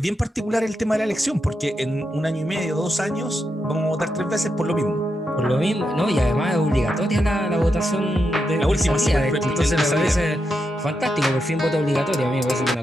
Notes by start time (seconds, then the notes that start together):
0.39 D#3 G#3 G#4 D#5
0.93 C#4
1.11 clap
1.47 G#3
2.01 C#4
2.55 G#3, clap
3.10 C#4
3.64 G#3
4.00 clap
4.18 C#4
4.72 G#3
5.27 C#4
5.45 clap
5.81 B3
5.99 G#3
6.17 G#3 G#4, kick
6.71 G#3, kick
6.89 clap
7.18 kick
7.26 G#3
7.62 kick
7.80 G#3
8.16 kick
8.34 G#3, clap
8.63 kick
8.81 kick
8.88 G#3
9.06 kick
9.42 G#3
9.61 kick
9.79 clap
9.96 G#3
10.07 kick
10.51 G#3
11.05 G#3
11.23 clap
11.59 D#4
11.95 G#1 D#3 G#3 F#4 G#4 D#5, kick, riser
12.06 cross-stick
12.10 cross-stick
12.14 cross-stick, closed hi-hat
12.19 cross-stick
12.42 closed hi-hat
12.50 G#3, kick, closed hi-hat
12.68 G#1, clap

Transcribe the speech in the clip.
bien particular el tema de la elección, porque en un año y medio, dos años, vamos a votar tres veces por lo mismo. Por lo mismo, no, y además es obligatoria la, votación de la última. Sí, entonces me parece fantástico, por fin voto obligatorio. A mí me parece que es una